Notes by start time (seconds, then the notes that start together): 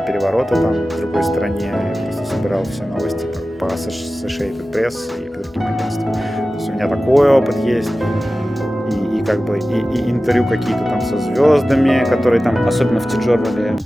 Already playing: D#2 F#3 A3 B3 B4 D#5 E5 F#5 G#5
0.39 D#5
0.52 E2 E3 G#3 B3 E4 G#4 B4
1.14 E2 E3 G#3 B3 B4 E5 G#5
1.72 A1 C#3 F#3 C#4 A4 C#5 E5
2.18 D#5
2.31 B1 D#3 A3 B3 C#5
2.80 D#5
2.96 E2 E3 G#3 B3 G#4 B4 D#5
3.61 E2 E3 G#3 B3 G#4 B4 E5
4.95 B4
5.56 A1
5.60 F#5
5.77 C#4
5.92 E3
6.07 A3 E5
6.21 G#3 F#5
6.38 A3
6.54 E3
6.70 C#4
6.83 E2 E5
7.00 C#4
7.15 E3
7.29 A3 D#5
7.42 G#3 C#5
7.58 A3
7.71 E3
7.87 C#4
8.01 A1 C5
8.16 E4
8.31 F#3
8.46 C4
8.60 A3 C5
8.76 C4
8.90 F#3
9.05 E4
9.18 A1
9.32 C4
9.46 F#3
9.59 C4
9.72 A3 C5
9.88 C4
10.02 F#3
10.16 E4
10.29 B1 F#5
10.45 D#4
10.60 F#3
10.72 B3 E5
10.86 A3 F#5
11.02 B3
11.16 F#3
11.31 D#4
11.44 F#2 E5
11.59 D#4
11.75 F#3
11.88 B3 D#5
12.02 A3 C#5
12.17 B3
12.30 F#3
12.45 D#4
12.51 B1
12.56 B4
12.70 D#4
12.84 A3
13.00 B3
13.11 A3 B4
13.26 B3
13.41 A3
13.54 D#4
13.69 F#2